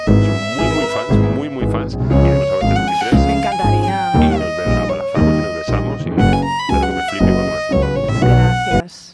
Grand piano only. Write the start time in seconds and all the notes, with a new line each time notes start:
0.08 G#1 G#2 E3 G#3 B3 G#4
0.59 G#1 G#2 E3 G#3 B3 G#4
1.10 G#1 G#2 E3 G#3 B3 G#4
1.61 G#1 G#2 E3 G#3 B3 G#4
1.93 A#1
2.00 B1
2.04 C2
2.10 C#2 C#3 F3 G#3 C#4 G#4
2.62 G#1 G#2 F3 G#3 C#4 G#4
3.12 C#2 C#3 F3 G#3 C#4 G#4
3.63 G#1 G#2 F3 G#3 C#4 G#4
4.13 D#2 D#3 G3 A#3 G4
4.66 A#1 A#2 D#3 G3 A#3 G4
5.16 D#2 D#3 G3 A#3 G4
5.68 A#1 A#2 D#3 G3 A#3 G4
6.00 D#2
6.06 E2
6.11 F2
6.17 F#2 C#3 F#3 B3 F#4
6.69 C#2 C#3 F#3 B3 F#4
7.20 F#2 C#3 F#3 B3 F#4
7.71 C#2 C#3 F#3 B3 F#4
8.03 G#1
8.08 A1
8.14 A#1
8.21 B1 B2 D#3 F#3 B3 F#4
8.73 F#1 F#2 D#3 F#3 B3 F#4